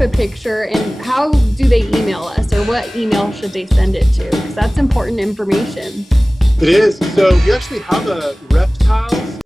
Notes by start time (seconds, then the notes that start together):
0.14 kick, open hi-hat, tambourine
0.44 open hi-hat
0.74 snare, open hi-hat, tambourine
1.03 open hi-hat, tambourine
1.33 kick, open hi-hat, tambourine
1.63 kick, open hi-hat, tambourine
1.79 snare
1.93 snare, open hi-hat, tambourine
2.22 open hi-hat, tambourine
2.38 kick
2.52 kick, crash, tambourine
2.83 open hi-hat
3.11 snare, open hi-hat, tambourine
3.42 open hi-hat, tambourine
3.71 kick, open hi-hat, tambourine
4.01 kick, open hi-hat, tambourine
4.18 snare
4.32 snare, open hi-hat, tambourine
4.62 kick, open hi-hat, tambourine
4.77 kick
4.91 kick, open hi-hat, tambourine
5.21 open hi-hat, tambourine
5.51 snare, open hi-hat, tambourine
5.82 open hi-hat, tambourine
6.11 kick, open hi-hat, tambourine
6.41 kick, open hi-hat, tambourine
6.58 snare
6.72 snare, tambourine
7.01 snare, tambourine
7.17 snare
7.31 kick, tambourine, crash
7.61 open hi-hat
7.91 snare, open hi-hat, tambourine
8.21 open hi-hat, tambourine
8.50 kick, open hi-hat, tambourine
8.80 kick, open hi-hat, tambourine
9.09 snare, open hi-hat, tambourine